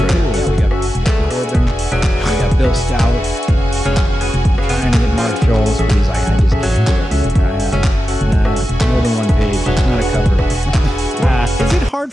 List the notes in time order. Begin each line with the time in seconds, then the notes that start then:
Already playing: F#4 G#5
0.00 F#1 C#4 F#4 A4 E5
0.10 kick, clap, closed hi-hat
0.34 C#4 F#4 A4 F#5, open hi-hat
0.47 F#1, closed hi-hat
0.58 kick, closed hi-hat
0.71 C#4 F#4 A4 E5, cross-stick
0.82 open hi-hat
0.95 E1, closed hi-hat
1.06 A3 D4 G#4 B4 E5, kick, clap, closed hi-hat
1.19 C#2
1.31 cross-stick, open hi-hat
1.43 closed hi-hat
1.49 closed hi-hat
1.55 E1 D4 G#4 B4 E5, kick, closed hi-hat
1.68 clap
1.79 open hi-hat
1.92 E1 F#3 D4 G#4 B4 E5, closed hi-hat
2.03 kick, clap, closed hi-hat
2.27 D4 G#4 B4 F#5, open hi-hat
2.40 E1, closed hi-hat
2.51 kick, closed hi-hat
2.64 D4 G#4 B4 E5, kick, cross-stick
2.76 E1, open hi-hat
2.88 closed hi-hat
3.00 D4 G#4 B4 E5, kick, clap, closed hi-hat
3.24 open hi-hat
3.37 closed hi-hat
3.43 closed hi-hat
3.48 F1 C#4 G#4 B4 F5, kick, closed hi-hat
3.73 open hi-hat
3.85 F1 C#4 G#4 B4 F5, closed hi-hat
3.97 kick, clap, closed hi-hat
4.21 C#4 G#4 B4 G#5, open hi-hat
4.34 F1, closed hi-hat
4.45 kick, closed hi-hat
4.58 C#4 G#4 B4 F5, cross-stick
4.69 B3, open hi-hat
4.82 F1 B3, closed hi-hat
4.93 C#4 G#4 B4 F5, kick, clap, closed hi-hat
5.06 C#2
5.18 F3, cross-stick, open hi-hat
5.31 closed hi-hat
5.36 closed hi-hat
5.42 A1 C#4 G#4 A4 E5, kick, closed hi-hat
5.55 clap
5.66 open hi-hat
5.79 A1 C#4 G#4 A4 E5, closed hi-hat
5.90 kick, clap, closed hi-hat
6.14 C#4 G#4 A4 F#5, open hi-hat
6.27 A1, closed hi-hat
6.39 kick, closed hi-hat
6.51 C#4 G#4 A4 E5, kick, cross-stick
6.63 F#3, open hi-hat
6.76 A2, closed hi-hat
6.87 C#4 G#4 A4 C#5, kick, clap, closed hi-hat
7.11 C#2 C#4 G#4 A4 E5, open hi-hat
7.24 E1, closed hi-hat
7.30 closed hi-hat
7.35 F#1 C#4 F#4 A4 E5 G#5, kick, closed hi-hat
7.60 open hi-hat
7.72 F#1 C#4 F#4 A4 E5, closed hi-hat
7.84 kick, clap, closed hi-hat
8.08 C#4 F#4 A4 F#5, open hi-hat
8.21 F#1, closed hi-hat
8.32 kick, closed hi-hat
8.45 C#4 F#4 A4 E5, cross-stick
8.56 open hi-hat
8.69 E1, closed hi-hat
8.80 A3 D4 G#4 B4 E5, kick, clap, closed hi-hat
8.93 C#2
9.05 cross-stick, open hi-hat
9.18 closed hi-hat
9.23 closed hi-hat
9.29 E1 D4 G#4 B4 E5, kick, closed hi-hat
9.42 clap
9.53 open hi-hat
9.66 E1 F#3 D4 G#4 B4 E5, closed hi-hat
9.77 kick, clap, closed hi-hat
10.02 D4 G#4 B4 F#5, open hi-hat
10.14 E1, closed hi-hat
10.26 kick, closed hi-hat
10.39 D4 G#4 B4 E5, kick, cross-stick
10.50 E1, open hi-hat
10.63 closed hi-hat
10.74 D4 G#4 B4 E5, kick, clap, closed hi-hat
10.98 open hi-hat
11.11 closed hi-hat
11.17 closed hi-hat
11.23 F1 C#4 G#4 B4 F5, kick, closed hi-hat
11.47 open hi-hat
11.60 F1 C#4 G#4 B4 F5, closed hi-hat
11.71 kick, clap, closed hi-hat